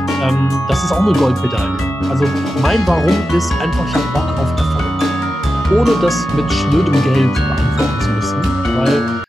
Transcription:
0.00 0.50 F#2 medium
0.00 0.51 F#2 medium
0.00 0.70 C#3 medium
0.00 0.70 F#3 medium
0.00 0.30 G#3 medium
0.00 0.51 E4 medium
0.07 0.19 B3 medium
0.07 0.30 A#4 medium
0.07 0.51 C#6 loud
0.07 snare loud
0.07 closed hi-hat medium
0.19 0.73 C#4 soft
0.29 1.57 G#3 medium
0.29 0.71 G#4 medium
0.29 closed hi-hat medium
0.50 0.70 F#2 medium
0.50 0.73 E4 medium
0.50 0.74 C#6 loud
0.50 closed hi-hat medium
0.72 2.43 F#2 medium
0.72 0.88 F#3 medium
0.72 2.44 E4 medium
0.72 0.93 C#5 medium
0.72 1.33 D#6 loud
0.72 kick loud
0.72 closed hi-hat medium
0.93 1.42 F#2 medium
0.93 2.00 C#4 medium
0.93 1.14 B4 medium
0.93 kick medium
0.93 closed hi-hat medium
1.14 2.62 F#3 medium
1.14 1.37 C#5 medium
1.14 snare loud
1.14 closed hi-hat medium
1.36 1.79 A#4 medium
1.36 closed hi-hat medium
1.57 1.74 F#2 loud
1.57 2.21 G#3 medium
1.57 2.40 E6 loud
1.57 kick loud
1.57 closed hi-hat medium
1.79 1.87 F#2 medium
1.79 2.63 C#3 medium
1.79 2.22 E5 medium
1.79 kick medium
1.79 closed hi-hat medium
2.00 2.50 F#2 medium
2.00 2.11 B3 medium
2.00 snare medium
2.11 2.65 C#4 medium
2.22 3.07 G#3 medium
2.22 2.65 C#5 medium
2.22 snare medium
2.34 snare medium
2.44 2.63 F#2 medium
2.44 2.86 E4 medium
2.44 snare medium
2.56 snare medium
2.65 4.36 E2 medium
2.65 2.82 E2 loud
2.65 4.15 D#4 medium
2.65 3.07 G#5 medium
2.65 kick loud
2.65 crash loud
2.86 3.19 E2 medium
2.86 3.51 G#4 medium
2.86 kick medium
2.86 ride medium
3.08 3.94 G#3 medium
3.08 3.30 E5 medium
3.08 snare loud
3.08 ride loud
3.29 3.46 E2 loud
3.29 4.58 E3 medium
3.29 3.50 B4 medium
3.29 3.52 C#6 medium
3.29 ride medium
3.50 3.67 B1 medium
3.50 4.56 G#4 medium
3.50 3.93 C#5 medium
3.50 3.95 B5 medium
3.50 kick loud
3.50 snare soft
3.50 ride medium
3.72 4.05 B1 medium
3.72 4.58 B2 medium
3.72 kick medium
3.72 snare soft
3.72 ride medium
3.93 4.59 G#3 medium
3.93 4.15 B4 medium
3.93 4.54 E6 loud
3.93 snare loud
3.93 ride loud
4.15 4.31 E2 medium
4.15 4.58 D#4 medium
4.15 4.37 D#4 medium
4.15 kick medium
4.15 ride medium
4.36 4.53 E2 medium
4.36 4.58 E2 medium
4.36 4.56 D#4 medium
4.36 snare soft
4.36 ride medium
4.57 4.74 D#2 medium
4.57 5.64 D#3 medium
4.57 6.08 C#4 medium
4.57 4.98 D#6 loud
4.57 kick loud
4.57 ride loud
4.79 5.28 F#2 medium
4.79 5.44 F#4 medium
4.79 5.01 F#5 medium
4.79 kick medium
4.79 snare soft
4.79 ride medium
4.99 5.87 A#3 medium
4.99 5.22 C#5 medium
4.99 5.43 D#6 loud
4.99 snare loud
4.99 ride loud
5.22 6.54 F#3 medium
5.22 5.43 A#4 medium
5.22 ride medium
5.43 5.60 C#2 medium
5.43 5.54 E4 medium
5.43 5.65 G#4 medium
5.43 5.88 D#6 loud
5.43 kick medium
5.43 snare soft
5.43 ride loud
5.54 6.51 F#4 medium
5.65 5.86 D#2 medium
5.65 6.29 D#3 medium
5.65 6.08 A#4 medium
5.65 kick medium
5.65 ride medium
5.86 6.19 A#1 medium
5.86 6.49 A#3 medium
5.86 6.31 C#6 loud
5.86 snare loud
5.86 ride loud
6.08 6.20 B3 medium
6.08 6.50 C#5 medium
6.08 ride medium
6.20 6.30 C#4 medium
6.29 6.45 A#1 medium
6.29 6.49 D#3 medium
6.29 6.49 C#4 medium
6.29 snare soft
6.29 ride medium
6.49 6.67 G2 loud
6.49 8.00 G2 medium
6.49 6.62 B3 medium
6.49 6.93 F#5 medium
6.49 7.38 D6 medium
6.49 kick loud
6.49 ride loud
6.62 8.43 D4 medium
6.71 7.04 G2 medium
6.71 7.36 F#4 medium
6.71 kick medium
6.71 snare soft
6.71 ride medium
6.93 8.42 B3 medium
6.93 7.15 D5 medium
6.93 snare loud
6.93 ride medium
7.14 7.31 G2 loud
7.14 8.42 G3 medium
7.14 7.37 B4 medium
7.14 snare soft
7.14 ride medium
7.35 7.53 D2 loud
7.35 8.41 F#4 medium
7.35 7.79 C#5 medium
7.35 7.80 F#6 loud
7.35 kick loud
7.35 ride loud
7.57 7.91 D2 medium
7.57 7.79 D3 medium
7.57 kick medium
7.57 snare soft
7.57 ride medium
7.78 8.01 B2 medium
7.78 8.01 B4 loud
7.78 8.23 E6 loud
7.78 snare loud
7.78 ride loud
8.00 8.17 G2 medium
8.00 8.22 A2 medium
8.00 8.44 D5 medium
8.00 kick medium
8.00 snare soft
8.00 ride medium
8.21 8.39 G2 medium
8.21 8.44 D6 loud
8.21 ride medium
8.42 9.24 F#2 medium
8.42 8.60 F#2 loud
8.42 8.54 B3 medium
8.42 8.87 E6 loud
8.42 kick loud
8.42 ride loud
8.54 9.24 C#4 medium
8.65 9.14 A#2 medium
8.65 9.24 E4 medium
8.65 8.87 F#5 medium
8.65 kick medium
8.65 snare soft
8.65 ride medium
8.86 8.98 G#3 medium
8.86 9.08 C#5 medium
8.86 9.24 F#6 medium
8.86 snare loud
8.86 ride loud
8.98 9.24 A#3 medium
9.08 9.24 F#3 medium
9.08 9.24 A#4 medium
9.08 ride medium

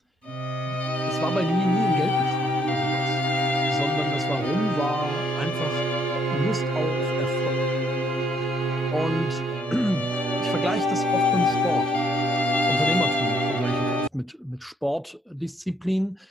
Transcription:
0.26 1.34 C3 soft
0.26 1.50 D#5 soft
0.88 2.06 D#4 soft
0.88 2.07 G4 soft
1.48 2.54 C3 soft
1.48 2.69 G5 medium
2.08 3.24 D#4 soft
2.08 3.25 G4 soft
2.68 3.71 C3 soft
2.68 4.43 F5 medium
3.27 4.41 D#4 soft
3.27 4.41 G4 soft
3.85 4.87 C3 soft
4.43 4.99 D#4 soft
4.43 5.00 G4 soft
4.43 5.03 D#5 soft
5.00 6.01 C3 soft
5.00 5.56 F4 soft
5.00 5.57 G#4 soft
5.00 6.17 D5 soft
5.57 6.69 F4 soft
5.57 6.69 G#4 soft
6.14 7.15 C3 soft
6.14 8.96 C5 soft
6.71 7.82 F4 soft
6.71 7.82 G#4 soft
7.28 8.27 C3 soft
7.84 8.94 F4 soft
7.84 8.93 G#4 soft
8.40 9.39 C3 soft
8.96 9.52 F4 soft
8.96 9.52 G#4 soft
9.53 10.64 B2 soft
9.53 10.80 D5 soft
10.14 11.35 D4 soft
10.14 11.35 G4 soft
10.78 11.80 B2 soft
10.78 11.96 G5 medium
11.37 12.48 D4 soft
11.37 12.48 G4 soft
11.94 12.94 B2 soft
11.94 13.64 F5 medium
12.50 13.61 D4 soft
12.50 13.61 G4 soft
13.08 14.06 B2 soft
13.64 14.08 D4 soft
13.64 14.08 G4 soft
13.64 14.08 D#5 soft

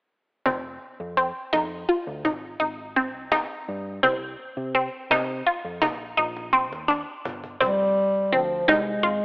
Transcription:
0.46 0.77 F1 medium
0.46 1.08 C4 medium
0.46 cajon bass medium
0.82 cajon slap soft
1.00 1.30 F2 medium
1.17 1.49 C4 medium
1.17 cajon slap soft
1.53 1.84 F2 medium
1.53 1.84 D#4 medium
1.53 cajon slap medium
1.89 2.20 F4 medium
1.89 cajon slap soft
2.07 2.22 D2 medium
2.25 2.55 G#1 medium
2.25 2.56 D#4 medium
2.25 cajon bass medium
2.60 3.15 G#1 medium
2.60 2.91 D#4 medium
2.60 cajon slap soft
2.96 3.28 C4 medium
2.96 cajon slap soft
3.15 3.45 C2 medium
3.32 3.94 D#4 medium
3.32 cajon slap medium
3.68 3.99 G2 medium
3.68 cajon slap soft
4.03 4.34 C2 medium
4.03 4.66 C4 medium
4.03 cajon bass medium
4.40 cajon slap soft
4.57 4.88 C3 medium
4.75 5.06 C4 medium
4.75 cajon slap soft
5.11 5.41 C3 medium
5.11 5.42 D#4 medium
5.11 cajon slap medium
5.47 5.78 F4 medium
5.47 cajon slap soft
5.65 5.80 F2 medium
5.82 6.13 A#1 medium
5.82 6.13 D#4 medium
5.82 cajon bass medium
6.17 6.72 A#1 medium
6.17 6.49 D#4 medium
6.17 cajon slap soft
6.36 cajon slap soft
6.53 6.84 C4 medium
6.53 cajon slap soft
6.72 7.03 D#2 medium
6.72 cajon slap soft
6.88 7.51 D4 medium
6.88 cajon slap medium
7.25 7.56 G1 medium
7.25 cajon bass medium
7.44 cajon bass soft
7.60 8.34 F1 medium
7.60 8.35 G3 medium
7.60 8.23 C4 medium
7.60 cajon bass medium
7.97 cajon slap soft
8.32 8.63 D2 medium
8.32 8.70 F3 medium
8.32 8.64 C4 medium
8.68 8.98 C2 medium
8.68 9.25 G#3 medium
8.68 8.99 D#4 medium
8.68 cajon slap medium
9.03 9.19 G#1 medium
9.03 9.25 F4 medium

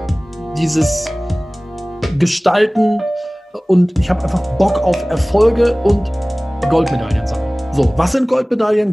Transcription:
0.00 1.99 G4 medium
0.09 0.79 G1 loud
0.09 2.01 A#3 medium
0.09 2.01 F4 medium
0.09 kick loud
0.09 closed hi-hat medium
0.33 closed hi-hat medium
0.57 closed hi-hat medium
0.81 1.07 G1 loud
0.81 1.04 D5 medium
0.81 kick loud
0.81 closed hi-hat medium
1.06 1.29 A#1 loud
1.06 1.51 D#5 medium
1.06 finger snap loud
1.06 closed hi-hat medium
1.30 2.00 G1 loud
1.30 kick loud
1.30 closed hi-hat medium
1.54 closed hi-hat medium
1.78 closed hi-hat medium
2.02 kick loud
2.02 snare medium
2.75 2.98 F5 medium
2.99 3.45 D5 medium
3.96 5.13 C2 loud
3.96 8.13 C3 medium
3.96 8.13 G3 medium
3.96 8.13 A#3 medium
3.96 8.13 C4 medium
3.96 8.13 D#4 medium
3.96 kick loud
3.96 closed hi-hat medium
4.20 closed hi-hat soft
4.28 closed hi-hat medium
4.36 closed hi-hat medium
4.44 closed hi-hat medium
4.68 4.92 D5 medium
4.68 closed hi-hat medium
4.93 5.39 D#5 medium
4.93 finger snap loud
4.93 closed hi-hat medium
5.17 5.87 C2 loud
5.17 kick loud
5.17 closed hi-hat medium
5.41 closed hi-hat medium
5.65 closed hi-hat medium
5.89 7.07 C2 loud
5.89 kick loud
5.89 closed hi-hat medium
6.14 closed hi-hat soft
6.22 closed hi-hat medium
6.30 closed hi-hat medium
6.38 closed hi-hat medium
6.62 6.85 F5 medium
6.62 cross-stick medium
6.62 closed hi-hat medium
6.86 7.32 G5 medium
6.86 finger snap loud
6.86 closed hi-hat medium
7.10 7.80 C2 loud
7.10 kick loud
7.10 closed hi-hat medium
7.34 closed hi-hat medium
7.59 closed hi-hat medium
7.83 8.13 C2 loud
7.83 kick loud
7.83 closed hi-hat medium
8.07 closed hi-hat soft

